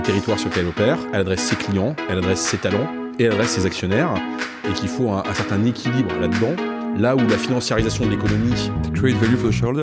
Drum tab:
CC |x-------|--------|--------|--------|
CP |--x---x-|--x---x-|--x---x-|--x---x-|

CC |--------|
CP |--x---x-|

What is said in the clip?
territoires sur lesquels elle opère, elle adresse ses clients, elle adresse ses talents et elle adresse ses actionnaires, et qu'il faut un, un certain équilibre là-dedans. Là où la financiarisation de l'économie create value for the shareholder.